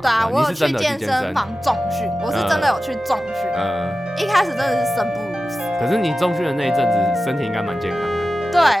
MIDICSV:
0, 0, Header, 1, 3, 480
1, 0, Start_track
1, 0, Tempo, 1185771
1, 569, Time_signature, 3, 2, 24, 8
1, 569, Tempo, 1075269
1, 1529, Tempo, 1027397
1, 3944, End_track
2, 0, Start_track
2, 0, Title_t, "Clarinet"
2, 0, Program_c, 0, 71
2, 0, Note_on_c, 0, 65, 81
2, 315, Note_off_c, 0, 65, 0
2, 1056, Note_on_c, 0, 72, 79
2, 1534, Note_on_c, 0, 74, 85
2, 1541, Note_off_c, 0, 72, 0
2, 2486, Note_on_c, 0, 72, 81
2, 2494, Note_off_c, 0, 74, 0
2, 2964, Note_off_c, 0, 72, 0
2, 2966, Note_on_c, 0, 72, 80
2, 3208, Note_on_c, 0, 70, 75
2, 3215, Note_off_c, 0, 72, 0
2, 3449, Note_on_c, 0, 68, 103
2, 3456, Note_off_c, 0, 70, 0
2, 3944, Note_off_c, 0, 68, 0
2, 3944, End_track
3, 0, Start_track
3, 0, Title_t, "Harp"
3, 0, Program_c, 1, 46
3, 0, Note_on_c, 1, 41, 48
3, 0, Note_on_c, 1, 48, 35
3, 0, Note_on_c, 1, 51, 32
3, 0, Note_on_c, 1, 56, 40
3, 0, Note_on_c, 1, 65, 35
3, 91, Note_off_c, 1, 51, 0
3, 96, Note_on_c, 1, 51, 41
3, 253, Note_off_c, 1, 48, 0
3, 258, Note_on_c, 1, 48, 33
3, 413, Note_off_c, 1, 65, 0
3, 418, Note_on_c, 1, 65, 35
3, 568, Note_off_c, 1, 41, 0
3, 569, Note_on_c, 1, 29, 59
3, 573, Note_on_c, 1, 41, 64
3, 591, Note_off_c, 1, 48, 0
3, 591, Note_off_c, 1, 51, 0
3, 682, Note_on_c, 1, 77, 90
3, 687, Note_on_c, 1, 74, 59
3, 693, Note_on_c, 1, 53, 45
3, 806, Note_off_c, 1, 65, 0
3, 811, Note_on_c, 1, 65, 47
3, 915, Note_off_c, 1, 74, 0
3, 921, Note_on_c, 1, 74, 78
3, 927, Note_on_c, 1, 70, 63
3, 932, Note_on_c, 1, 67, 44
3, 1043, Note_on_c, 1, 75, 73
3, 1048, Note_off_c, 1, 65, 0
3, 1049, Note_on_c, 1, 72, 55
3, 1053, Note_on_c, 1, 65, 56
3, 1131, Note_off_c, 1, 74, 0
3, 1169, Note_on_c, 1, 68, 60
3, 1289, Note_off_c, 1, 67, 0
3, 1294, Note_on_c, 1, 67, 48
3, 1398, Note_off_c, 1, 77, 0
3, 1403, Note_on_c, 1, 77, 91
3, 1407, Note_on_c, 1, 74, 61
3, 1409, Note_off_c, 1, 56, 0
3, 1415, Note_on_c, 1, 56, 45
3, 1517, Note_off_c, 1, 75, 0
3, 1517, Note_on_c, 1, 79, 95
3, 1522, Note_on_c, 1, 75, 76
3, 1523, Note_off_c, 1, 53, 0
3, 1529, Note_on_c, 1, 53, 49
3, 1652, Note_on_c, 1, 48, 45
3, 1757, Note_off_c, 1, 75, 0
3, 1763, Note_off_c, 1, 72, 0
3, 1763, Note_on_c, 1, 75, 89
3, 1769, Note_off_c, 1, 53, 0
3, 1769, Note_on_c, 1, 72, 65
3, 1775, Note_on_c, 1, 53, 44
3, 1889, Note_off_c, 1, 48, 0
3, 1895, Note_on_c, 1, 48, 47
3, 1997, Note_off_c, 1, 77, 0
3, 2003, Note_off_c, 1, 74, 0
3, 2003, Note_on_c, 1, 77, 99
3, 2009, Note_on_c, 1, 34, 62
3, 2010, Note_on_c, 1, 74, 75
3, 2013, Note_on_c, 1, 46, 68
3, 2028, Note_off_c, 1, 75, 0
3, 2028, Note_off_c, 1, 79, 0
3, 2032, Note_off_c, 1, 68, 0
3, 2034, Note_off_c, 1, 29, 0
3, 2034, Note_off_c, 1, 48, 0
3, 2035, Note_off_c, 1, 67, 0
3, 2036, Note_off_c, 1, 41, 0
3, 2036, Note_off_c, 1, 56, 0
3, 2126, Note_off_c, 1, 53, 0
3, 2132, Note_on_c, 1, 53, 47
3, 2253, Note_on_c, 1, 62, 52
3, 2360, Note_on_c, 1, 79, 92
3, 2367, Note_off_c, 1, 65, 0
3, 2367, Note_on_c, 1, 75, 71
3, 2373, Note_on_c, 1, 65, 50
3, 2478, Note_off_c, 1, 77, 0
3, 2479, Note_on_c, 1, 80, 103
3, 2484, Note_on_c, 1, 77, 76
3, 2486, Note_off_c, 1, 62, 0
3, 2491, Note_on_c, 1, 62, 58
3, 2567, Note_off_c, 1, 79, 0
3, 2601, Note_off_c, 1, 72, 0
3, 2606, Note_on_c, 1, 72, 59
3, 2712, Note_on_c, 1, 82, 98
3, 2716, Note_off_c, 1, 65, 0
3, 2718, Note_on_c, 1, 79, 81
3, 2721, Note_off_c, 1, 70, 0
3, 2722, Note_on_c, 1, 65, 55
3, 2846, Note_on_c, 1, 60, 53
3, 2888, Note_off_c, 1, 80, 0
3, 2950, Note_off_c, 1, 77, 0
3, 2954, Note_off_c, 1, 74, 0
3, 2955, Note_on_c, 1, 77, 112
3, 2959, Note_on_c, 1, 74, 78
3, 2960, Note_off_c, 1, 53, 0
3, 2965, Note_on_c, 1, 53, 60
3, 3089, Note_on_c, 1, 58, 49
3, 3204, Note_off_c, 1, 53, 0
3, 3209, Note_on_c, 1, 53, 53
3, 3326, Note_off_c, 1, 58, 0
3, 3332, Note_on_c, 1, 58, 51
3, 3447, Note_on_c, 1, 29, 68
3, 3451, Note_on_c, 1, 41, 68
3, 3460, Note_off_c, 1, 82, 0
3, 3464, Note_off_c, 1, 74, 0
3, 3465, Note_off_c, 1, 34, 0
3, 3465, Note_off_c, 1, 75, 0
3, 3467, Note_off_c, 1, 46, 0
3, 3468, Note_off_c, 1, 62, 0
3, 3470, Note_off_c, 1, 58, 0
3, 3555, Note_off_c, 1, 79, 0
3, 3561, Note_on_c, 1, 79, 98
3, 3565, Note_on_c, 1, 75, 71
3, 3571, Note_on_c, 1, 56, 53
3, 3684, Note_off_c, 1, 65, 0
3, 3689, Note_on_c, 1, 65, 58
3, 3792, Note_off_c, 1, 75, 0
3, 3797, Note_off_c, 1, 72, 0
3, 3798, Note_on_c, 1, 75, 92
3, 3803, Note_on_c, 1, 72, 66
3, 3811, Note_on_c, 1, 67, 60
3, 3908, Note_off_c, 1, 77, 0
3, 3913, Note_on_c, 1, 77, 93
3, 3914, Note_off_c, 1, 72, 0
3, 3919, Note_on_c, 1, 72, 69
3, 3925, Note_on_c, 1, 68, 58
3, 3944, Note_off_c, 1, 29, 0
3, 3944, Note_off_c, 1, 41, 0
3, 3944, Note_off_c, 1, 53, 0
3, 3944, Note_off_c, 1, 56, 0
3, 3944, Note_off_c, 1, 60, 0
3, 3944, Note_off_c, 1, 65, 0
3, 3944, Note_off_c, 1, 67, 0
3, 3944, Note_off_c, 1, 68, 0
3, 3944, Note_off_c, 1, 72, 0
3, 3944, Note_off_c, 1, 75, 0
3, 3944, Note_off_c, 1, 77, 0
3, 3944, Note_off_c, 1, 79, 0
3, 3944, End_track
0, 0, End_of_file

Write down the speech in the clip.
对啊，我有去健身。房重训，我是真的有去重训。嗯，一开始真的是生不如死，可是你重训的那一阵子，身体应该蛮健康的。对，